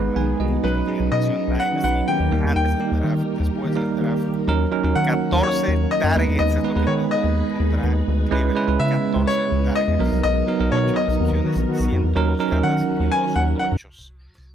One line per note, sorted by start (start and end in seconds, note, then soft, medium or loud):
0.00 0.62 G#3 medium
0.00 0.66 G#3 medium
0.00 0.66 B3 medium
0.00 2.28 B3 medium
0.00 0.64 D#4 medium
0.00 4.44 D#4 medium
0.00 0.17 B4 medium
0.16 0.34 B1 loud
0.16 0.50 D#3 loud
0.16 0.50 B3 loud
0.16 0.50 G#4 loud
0.16 0.39 B4 medium
0.16 0.39 G#5 medium
0.40 0.58 C2 medium
0.40 0.86 F#4 medium
0.40 0.86 D#5 medium
0.63 0.82 B1 loud
0.63 0.81 F#3 medium
0.63 0.81 C#4 medium
0.63 2.30 C#4 medium
0.63 0.81 D#4 medium
0.63 1.13 B4 medium
0.63 0.82 B4 medium
0.87 1.57 F#3 medium
0.87 1.57 C#4 medium
0.87 1.57 D#4 medium
0.87 1.57 G#4 medium
1.00 1.09 B1 medium
1.12 1.30 B2 loud
1.12 1.61 D#5 medium
1.48 1.57 B1 medium
1.60 1.82 F#5 loud
1.72 1.82 D#3 medium
1.72 1.82 C#4 medium
1.72 1.82 F#4 loud
1.83 2.02 B1 medium
1.83 2.32 F#3 medium
1.83 2.32 C#4 medium
1.83 2.31 D#4 medium
1.83 2.32 B4 medium
1.83 2.09 F#5 loud
2.08 2.42 D#3 loud
2.08 2.42 A#3 medium
2.08 2.42 G4 loud
2.08 2.55 G5 loud
2.20 2.29 D#2 medium
2.31 2.41 D#2 loud
2.31 4.46 D#3 medium
2.31 2.70 G3 medium
2.31 2.70 A#3 medium
2.31 2.70 D#4 medium
2.31 4.46 G4 medium
2.31 4.46 A#4 medium
2.31 2.71 A#4 medium
2.44 2.53 E2 medium
2.56 2.74 D#2 loud
2.56 3.96 G5 medium
2.79 3.49 G3 medium
2.79 3.49 A#3 medium
2.79 3.49 D#4 medium
2.79 3.49 G4 medium
2.92 3.01 D#2 medium
3.04 3.22 D#3 loud
3.40 3.49 D#2 medium
3.64 3.74 D#3 medium
3.64 3.74 A#3 medium
3.64 3.74 G4 loud
3.75 4.28 G3 medium
3.75 4.28 A#3 medium
3.75 4.28 D#4 medium
3.75 4.28 A#4 medium
4.00 4.34 D#3 loud
4.00 4.34 A#3 loud
4.00 4.34 G4 loud
4.48 4.66 D#2 loud
4.48 8.28 D#3 medium
4.48 4.65 F#3 medium
4.48 6.14 A#3 medium
4.48 4.65 C#4 medium
4.48 6.14 C#4 medium
4.48 4.65 D#4 medium
4.48 6.14 F#4 medium
4.48 4.66 A#4 loud
4.71 4.80 F#3 medium
4.71 4.80 C#4 medium
4.71 4.81 D#4 medium
4.71 4.81 A#4 medium
4.83 4.93 D#2 medium
4.83 5.53 F#3 medium
4.83 5.53 C#4 medium
4.83 5.53 D#4 medium
4.83 5.53 A#4 medium
4.95 5.14 D#3 loud
4.95 5.45 F#5 loud
5.32 5.41 D#2 medium
5.43 5.93 C#5 medium
5.68 5.86 D#2 medium
5.91 6.37 D#5 medium
6.04 6.13 F#2 medium
6.15 6.25 D#2 loud
6.15 6.54 G#3 medium
6.15 6.54 B3 medium
6.15 8.30 D#4 medium
6.15 6.54 D#4 medium
6.15 8.30 G#4 medium
6.15 8.30 B4 medium
6.15 6.55 B4 medium
6.28 6.37 E2 medium
6.39 6.58 D#2 loud
6.39 6.89 D#5 medium
6.63 6.72 G#3 medium
6.63 6.73 B3 medium
6.63 6.73 D#4 medium
6.63 6.73 B4 medium
6.75 6.85 D#2 medium
6.75 7.45 G#3 medium
6.75 7.45 B3 medium
6.75 7.45 D#4 medium
6.75 7.45 B4 medium
6.87 7.06 D#3 loud
6.87 6.92 C#5 medium
7.11 8.04 D#5 medium
7.24 7.42 D#2 medium
7.60 7.78 D#2 medium
7.84 8.02 D#2 loud
8.08 8.26 D2 loud
8.31 8.50 C#2 loud
8.31 9.98 C#3 medium
8.31 8.49 G#3 medium
8.31 9.98 G#3 medium
8.31 12.12 B3 medium
8.31 8.49 C#4 medium
8.31 9.98 E4 medium
8.31 8.49 E4 medium
8.31 8.49 B4 loud
8.55 8.64 G#3 medium
8.55 8.64 C#4 medium
8.55 8.65 E4 medium
8.55 8.65 B4 medium
8.67 8.77 C#2 medium
8.67 9.37 G#3 medium
8.67 9.37 C#4 medium
8.67 9.37 E4 medium
8.67 9.37 B4 medium
8.79 8.98 C#3 loud
8.79 9.29 E5 loud
9.16 9.25 C#2 medium
9.27 9.77 C#5 loud
9.52 9.70 C#2 medium
9.75 10.22 D#5 medium
9.88 9.97 E2 medium
9.99 10.09 B1 loud
9.99 10.38 F#3 medium
9.99 10.38 B3 medium
9.99 10.06 D4 medium
9.99 12.14 D#4 medium
9.99 13.77 A#4 medium
9.99 10.39 A#4 medium
10.06 10.41 D#4 medium
10.12 10.21 C2 loud
10.23 10.42 B1 loud
10.23 10.73 D#5 loud
10.47 10.56 F#3 medium
10.47 10.56 B3 medium
10.47 10.57 D#4 medium
10.47 10.57 A#4 medium
10.59 10.69 B1 medium
10.59 11.29 F#3 medium
10.59 11.29 B3 medium
10.59 11.29 D#4 medium
10.59 11.29 A#4 medium
10.72 10.90 B2 loud
10.72 10.94 C#5 medium
10.84 10.94 D#3 medium
10.84 10.94 B3 medium
10.84 10.94 F#4 medium
10.96 11.88 D#5 medium
11.08 11.17 B1 loud
11.20 11.29 D#2 medium
11.20 11.30 D#3 medium
11.20 11.30 B3 medium
11.20 11.30 F#4 medium
11.32 11.41 D#2 medium
11.44 11.54 D#3 loud
11.44 11.54 B3 loud
11.44 11.54 F#4 loud
11.56 11.65 A#1 medium
11.68 12.02 D#3 loud
11.68 12.02 B3 medium
11.68 12.02 F#4 loud
11.80 11.89 B1 medium
11.92 12.01 F2 medium
12.04 12.13 E2 medium
12.15 12.34 D#2 loud
12.15 13.77 D#3 medium
12.15 12.33 F#3 medium
12.15 12.33 C#4 medium
12.15 13.77 C#4 medium
12.15 12.33 D#4 medium
12.15 13.77 F#4 medium
12.15 12.34 A#4 loud
12.39 12.48 F#3 medium
12.39 12.48 C#4 medium
12.39 12.49 D#4 medium
12.39 12.49 A#4 medium
12.51 12.61 D#2 medium
12.51 13.21 F#3 medium
12.51 13.21 C#4 medium
12.51 13.21 D#4 medium
12.51 13.21 A#4 medium
12.63 12.82 D#3 medium
12.63 13.13 F#5 medium
13.00 13.09 D#2 medium
13.12 13.36 G#5 loud
13.36 13.54 D#2 medium
13.36 13.41 F#5 loud
13.59 13.65 F#5 medium
13.72 13.77 F#2 medium